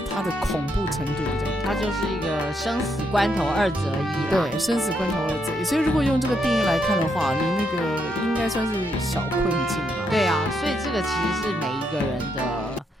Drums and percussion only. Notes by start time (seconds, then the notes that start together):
0.11 high bongo, high conga, long guiro
0.30 high conga
0.49 high bongo, high conga, short guiro
0.68 high conga, short guiro
0.87 high bongo, high conga, low conga, long guiro
1.07 high conga, low conga
1.26 high bongo, low bongo, high conga, short guiro
1.45 high conga, short guiro
1.64 high bongo, high conga, long guiro
1.83 high bongo, high conga
2.03 high bongo, high conga, short guiro
2.22 high conga, short guiro
2.40 high bongo, high conga, long guiro
2.59 high bongo, high conga
2.79 high bongo, low bongo, high conga, short guiro
2.98 high bongo, high conga, short guiro
3.17 high bongo, long guiro
3.38 high conga
3.56 high bongo, high conga, short guiro
3.76 high conga, short guiro
3.94 high bongo, high conga, low conga, long guiro
4.15 high conga, low conga
4.33 high bongo, low bongo, high conga, short guiro
4.52 high conga, short guiro
4.72 high bongo, high conga, long guiro
4.90 high bongo, high conga
5.09 high bongo, high conga, short guiro
5.29 high conga, short guiro
5.48 high bongo, high conga, long guiro
5.67 high bongo, high conga
5.86 high bongo, low bongo, high conga, short guiro
6.06 high bongo, high conga, short guiro
6.25 high bongo, high conga, long guiro
6.45 high conga
6.63 high bongo, high conga, short guiro
6.83 high conga, short guiro
7.02 high bongo, high conga, low conga, long guiro
7.21 high conga, low conga
7.40 high bongo, low bongo, high conga, short guiro
7.59 high conga, short guiro
7.78 high bongo, high conga, long guiro
7.97 high bongo, high conga
8.16 high bongo, high conga, short guiro
8.35 high conga, short guiro
8.55 high bongo, high conga, long guiro
8.74 high bongo, high conga
8.93 high bongo, low bongo, high conga, short guiro
9.12 high bongo, high conga, short guiro
9.31 high bongo, high conga, long guiro
9.51 high conga
9.70 high bongo, high conga, short guiro
9.89 short guiro
10.07 high bongo, high conga, low conga, long guiro
10.27 high conga
10.46 high bongo, low bongo, high conga, short guiro
10.66 high conga, short guiro
10.85 high bongo, high conga, long guiro
11.04 high bongo, high conga
11.23 high bongo, high conga, short guiro
11.42 high conga, short guiro
11.61 high bongo, high conga, long guiro
11.81 high bongo, high conga
12.00 high bongo, low bongo, high conga, short guiro
12.19 high bongo, high conga, short guiro
12.38 high bongo, high conga, long guiro
12.58 high conga